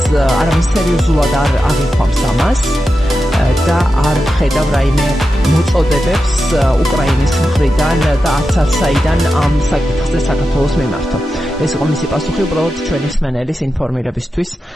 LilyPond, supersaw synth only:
\new Staff \with { instrumentName = "Supersaw synth" } { \time 4/4 \key e \minor \tempo 4 = 128 <b d' fis' a' b'>8 <b d' fis' a' b'>8 <b d' fis' a' d''>8 <b d' fis' a' d''>8 <b d' fis' a' e''>8 <b d' fis' a' b'>8 <b d' fis' a' b'>8 <b d' fis' a' e''>8 | <b d' e' g' b'>8 <b d' e' g' b'>8 <b d' e' g' d''>8 <b d' e' g' d''>8 <b d' e' g' e''>8 <b d' e' g' b'>8 <b d' e' g' a'>8 <b d' e' g' e''>8 | <a c' e' g' a'>8 <a c' e' g' a'>8 <a c' e' g' c''>8 <a c' e' g' c''>8 <a c' e' g' d''>8 <a c' e' g' a'>8 <a c' e' g' a'>8 <a c' e' g' d''>8 | <fis b e' fis' b'>8 <fis b e' fis' b'>8 <fis b e' fis' d''>8 <fis b e' fis' d''>8 <fis b e' fis' e''>8 <fis b e' fis' b'>8 <fis b e' fis' a'>8 <fis b e' fis' e''>8 |
<b d' fis' a' b'>8 <b d' fis' a' b'>8 <b d' fis' a' d''>8 <b d' fis' a' d''>8 <b d' fis' a' e''>8 <b d' fis' a' b'>8 <b d' fis' a' b'>8 <b d' fis' a' e''>8 | <b d' e' g' b'>1~ | <b d' e' g' b'>1 | }